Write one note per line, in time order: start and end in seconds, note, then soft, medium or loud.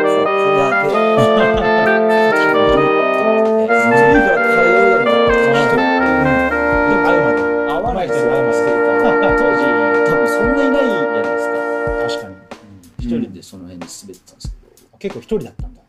0.00 0.27 D#3 medium
0.00 0.25 G3 medium
0.00 0.25 D5 medium
0.25 0.96 G3 medium
0.25 0.71 D#5 medium
0.71 0.82 F5 medium
0.94 2.31 F3 medium
0.94 1.62 A3 medium
0.94 1.16 D#5 medium
1.17 1.39 D5 medium
1.40 1.50 C5 medium
1.62 2.33 A3 medium
1.62 1.85 A4 medium
1.86 1.96 G4 medium
2.09 2.33 A4 medium
2.31 3.01 D#3 medium
2.31 3.24 G3 medium
2.31 2.53 A#4 medium
2.54 2.76 D5 medium
2.77 3.39 D#5 medium
3.00 3.44 C3 medium
3.22 3.67 A3 medium
3.68 4.38 A#2 medium
3.68 4.12 A#3 medium
3.68 3.90 F5 medium
3.91 4.13 A5 medium
4.14 4.36 G5 medium
4.36 5.05 G2 medium
4.36 5.01 A#3 medium
4.36 5.04 F5 medium
5.05 5.75 F2 medium
5.05 5.77 A#3 medium
5.05 5.31 D5 loud
5.30 5.53 C5 medium
5.53 5.76 A#4 medium
5.76 6.52 F2 medium
5.76 6.49 C4 medium
5.76 6.00 A4 medium
6.00 6.24 A#4 medium
6.25 6.49 C5 medium
6.50 7.81 A#2 medium
6.50 7.78 D4 medium
6.50 7.79 A#4 medium
8.08 12.18 A#2 medium
8.08 12.17 D4 medium
8.08 12.17 A#4 medium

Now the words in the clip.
ここやべえ。ここ多分いると思って、そこから通うようになったんです一人で。会うまで。合わない人に会うまでスケーターは。当時、多分そんないないじゃないですか。確かに。一人でその辺で滑ってたんですけど、結構一人だったんだ。